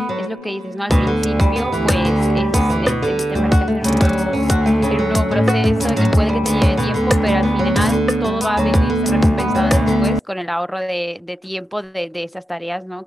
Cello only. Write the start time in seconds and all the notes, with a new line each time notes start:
0.91 D2
1.23 D2
1.72 D2
2.54 D2
3.35 D2
3.84 D2
4.33 D2
5.31 A2
5.80 D2
5.96 A2
6.13 D2
6.45 D2
6.94 D2
7.76 D2
8.57 D2
9.06 D2
9.55 D2